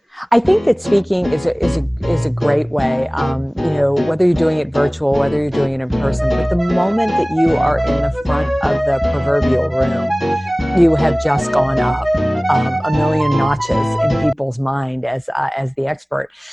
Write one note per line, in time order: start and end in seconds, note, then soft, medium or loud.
0.45 1.08 E2 medium
0.45 0.67 E3 soft
0.45 0.68 G#3 medium
0.45 0.68 B3 soft
0.45 0.68 C#4 soft
0.45 0.68 G#4 soft
0.45 0.68 C#5 soft
0.84 0.96 E3 medium
0.84 0.96 G#3 medium
0.84 0.97 B3 medium
0.84 0.96 C#4 medium
0.84 0.96 G#4 medium
0.84 0.97 C#5 medium
1.22 1.56 C#2 medium
1.22 1.45 E3 medium
1.22 1.45 G#3 medium
1.22 1.46 B3 medium
1.22 1.45 C#4 soft
1.22 1.45 G#4 soft
1.22 1.46 C#5 medium
1.61 1.95 B1 soft
1.61 1.74 E3 medium
1.61 1.74 G#3 medium
1.61 1.74 B3 medium
1.61 1.74 C#4 medium
1.61 1.74 G#4 medium
1.61 1.75 C#5 medium
2.01 2.63 A#1 medium
2.01 2.23 E3 soft
2.01 2.23 G#3 soft
2.01 2.24 C#4 soft
2.01 2.24 G#4 soft
2.01 2.24 A#4 medium
2.40 2.52 E3 medium
2.40 2.52 G#3 medium
2.40 2.52 C#4 medium
2.40 2.52 G#4 medium
2.40 2.52 A#4 medium
2.78 3.41 D#2 medium
2.78 3.01 D#3 soft
2.78 3.01 A#3 medium
2.78 3.02 C#4 medium
2.78 3.02 G4 medium
2.78 3.02 A#4 medium
3.19 3.30 D#3 medium
3.19 3.30 A#3 medium
3.19 3.30 C#4 medium
3.19 3.31 G4 medium
3.19 3.31 A#4 medium
3.56 4.19 G#1 medium
3.56 3.79 D#3 soft
3.56 3.79 F#3 medium
3.56 3.79 B3 medium
3.56 3.79 D#4 medium
3.56 3.79 G#4 medium
3.97 4.08 D#3 medium
3.97 4.08 F#3 medium
3.97 4.08 B3 medium
3.97 4.08 D#4 medium
3.97 4.08 G#4 medium
4.34 4.97 D#2 medium
4.34 4.57 D#3 soft
4.34 4.57 F#3 soft
4.34 4.57 B3 medium
4.34 4.57 D#4 medium
4.34 4.57 G#4 medium
4.75 4.86 D#3 medium
4.75 4.86 F#3 medium
4.75 4.86 B3 medium
4.75 4.86 D#4 medium
4.75 4.87 G#4 medium
5.12 5.75 F#1 medium
5.12 5.35 C#3 soft
5.12 5.35 E3 medium
5.12 5.34 F#3 soft
5.12 5.35 A3 medium
5.12 5.35 C#4 soft
5.12 5.35 E4 soft
5.12 5.35 A4 medium
5.16 5.36 F#4 medium
5.52 5.64 C#3 medium
5.52 5.64 E3 medium
5.52 5.63 F#3 medium
5.52 5.64 A3 medium
5.52 5.64 C#4 medium
5.52 5.64 E4 medium
5.52 5.65 F#4 medium
5.52 5.64 A4 medium
5.90 6.53 B1 medium
5.90 6.13 B2 soft
5.90 6.13 F#3 medium
5.90 6.13 A3 medium
5.90 6.13 D#4 medium
5.90 6.13 F#4 medium
5.90 6.13 B4 medium
6.19 6.53 D#5 medium
6.31 6.42 B2 medium
6.31 6.42 F#3 medium
6.31 6.42 A3 medium
6.31 6.42 D#4 medium
6.31 6.42 F#4 medium
6.31 6.42 B4 medium
6.58 6.96 E5 medium
6.68 7.31 E2 medium
6.68 6.90 E3 soft
6.68 6.90 G#3 medium
6.68 6.91 B3 medium
6.68 6.90 C#4 medium
6.68 6.91 G#4 medium
6.68 6.91 C#5 medium
6.98 7.32 G#5 medium
7.08 7.19 E3 medium
7.08 7.19 G#3 medium
7.08 7.19 B3 medium
7.08 7.20 C#4 medium
7.08 7.20 G#4 medium
7.08 7.20 C#5 medium
7.37 7.71 F#5 medium
7.46 8.09 B1 medium
7.46 7.69 E3 medium
7.46 7.69 G#3 medium
7.46 7.68 B3 medium
7.46 7.69 C#4 medium
7.46 7.69 G#4 medium
7.46 7.70 C#5 medium
7.77 8.10 E5 medium
7.86 7.98 E3 medium
7.86 7.98 G#3 medium
7.86 7.97 B3 medium
7.86 7.98 C#4 medium
7.86 7.98 G#4 medium
7.86 7.98 C#5 medium
8.14 8.20 B4 medium
8.25 8.56 C#2 medium
8.25 8.47 C#3 medium
8.25 8.47 E3 medium
8.25 8.47 G#3 medium
8.25 8.47 B3 medium
8.25 8.47 C#4 medium
8.25 8.48 E4 medium
8.25 8.48 G#4 medium
8.29 8.67 C#5 medium
8.63 8.96 C#2 medium
8.63 8.76 C#3 medium
8.63 8.75 E3 medium
8.63 8.76 G#3 medium
8.63 8.76 B3 medium
8.63 8.76 C#4 medium
8.63 8.76 E4 medium
8.63 8.76 G#4 medium
8.68 8.91 D#5 medium
8.91 9.29 E5 medium
9.01 9.35 D#2 medium
9.01 9.25 C#3 medium
9.01 9.25 E3 medium
9.01 9.25 G#3 medium
9.01 9.25 B3 medium
9.01 9.25 C#4 medium
9.01 9.25 E4 medium
9.01 9.25 G#4 medium
9.32 9.66 D#5 medium
9.41 9.74 E2 medium
9.41 9.53 C#3 medium
9.41 9.53 E3 medium
9.41 9.54 G#3 medium
9.41 9.54 B3 medium
9.41 9.53 C#4 medium
9.41 9.54 E4 medium
9.41 9.54 G#4 medium
9.70 10.08 E5 medium
9.80 10.43 F#2 medium
9.80 10.03 C#3 medium
9.80 10.03 E3 medium
9.80 10.02 F#3 medium
9.80 10.03 A#3 medium
9.80 10.02 C#4 medium
9.80 10.03 E4 medium
9.80 10.03 F#4 medium
9.80 10.03 A#4 medium
10.10 10.48 G#5 medium
10.20 10.31 C#3 medium
10.20 10.31 E3 medium
10.20 10.31 F#3 medium
10.20 10.32 A#3 medium
10.20 10.32 C#4 medium
10.20 10.32 E4 medium
10.20 10.32 F#4 medium
10.20 10.32 A#4 medium
10.47 10.85 F#5 medium
10.59 11.21 C#2 medium
10.59 10.81 C#3 medium
10.59 10.81 E3 medium
10.59 10.81 F#3 medium
10.59 10.81 A#3 medium
10.59 10.82 C#4 medium
10.59 10.82 E4 medium
10.59 10.81 F#4 medium
10.59 10.82 A#4 medium
10.88 11.26 E5 medium
10.99 11.10 C#3 medium
10.99 11.09 E3 medium
10.99 11.10 F#3 medium
10.99 11.10 A#3 medium
10.99 11.10 C#4 medium
10.99 11.10 E4 medium
10.99 11.10 F#4 medium
10.99 11.10 A#4 medium
11.25 11.39 F#5 medium
11.37 11.99 B1 medium
11.37 11.59 B2 soft
11.37 11.59 F#3 soft
11.37 11.59 A3 medium
11.37 11.59 D#4 medium
11.37 11.59 F#4 medium
11.37 11.60 B4 medium
11.37 11.79 D#5 medium
11.77 11.88 B2 medium
11.77 11.88 F#3 medium
11.77 11.88 A3 medium
11.77 11.88 D#4 medium
11.77 11.88 F#4 medium
11.77 11.88 B4 medium
11.77 12.00 F#5 medium
12.04 12.33 D#5 medium
12.14 12.77 F#2 medium
12.14 12.37 B2 soft
12.14 12.37 F#3 medium
12.14 12.37 A3 medium
12.14 12.37 D#4 medium
12.14 12.38 F#4 medium
12.14 12.38 B4 medium
12.34 12.41 F5 medium
12.44 12.78 F#5 medium
12.56 12.66 B2 medium
12.56 12.66 F#3 medium
12.56 12.66 A3 medium
12.56 12.67 D#4 medium
12.56 12.67 F#4 medium
12.56 12.67 B4 medium
12.82 13.20 A5 medium
12.93 13.55 A1 medium
12.93 13.15 E3 medium
12.93 13.15 A3 medium
12.93 13.15 C4 medium
12.93 13.15 E4 medium
12.93 13.16 B4 medium
13.20 13.55 C6 medium
13.33 13.44 E3 medium
13.33 13.44 A3 medium
13.33 13.44 C4 medium
13.33 13.45 E4 medium
13.33 13.45 B4 medium
13.60 13.98 B5 medium
13.71 14.04 A1 medium
13.71 13.93 E3 medium
13.71 13.94 A3 medium
13.71 13.94 C4 medium
13.71 13.94 E4 medium
13.71 13.94 B4 medium
13.98 14.33 E5 medium
14.10 14.33 G#1 medium
14.10 14.22 E3 medium
14.10 14.22 A3 medium
14.10 14.22 C4 medium
14.10 14.22 E4 medium
14.10 14.22 B4 medium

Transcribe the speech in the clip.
I think that speaking is a is a is a great way. Um, you know, whether you're doing it virtual, whether you're doing it in person, but the moment that you are in the front of the proverbial room, you have just gone up um, a million notches in people's mind as uh, as the expert.